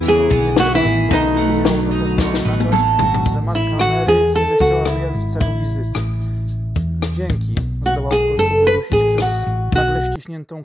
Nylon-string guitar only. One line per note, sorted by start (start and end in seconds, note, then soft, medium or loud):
0.08 0.59 G#4 loud
0.60 0.72 F#4 medium
0.75 1.14 E4 medium
1.13 2.70 D#4 medium
3.55 3.80 E4 medium
3.81 4.08 F#4 medium
4.08 4.35 G#4 medium
4.36 4.61 A4 medium
4.61 4.89 F#4 medium
4.87 5.39 E4 medium
5.40 6.99 E4 medium
7.86 7.93 F#4 medium
8.12 8.37 G#4 medium
8.39 8.63 A4 medium
8.67 8.74 B4 medium
8.93 9.20 G#4 medium
9.22 9.74 F#4 medium
9.76 10.16 F#4 medium